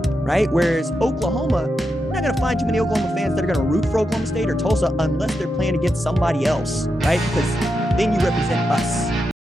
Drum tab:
CC |--------|--------|--------|x-------|
RD |--------|--------|--------|x-x-x-x-|
HH |x-x-x-x-|x-x-x-x-|x-x-x-x-|--------|
TB |--------|--------|--------|--x---x-|
SD |--o---o-|--o---o-|--o---o-|--o---o-|
BD |o----o--|o---oo--|o---oo--|o--oo---|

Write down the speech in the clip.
right? Whereas Oklahoma, you're not going to find too many Oklahoma fans that are going to root for Oklahoma State or Tulsa unless they're playing against somebody else, right? Because then you represent us.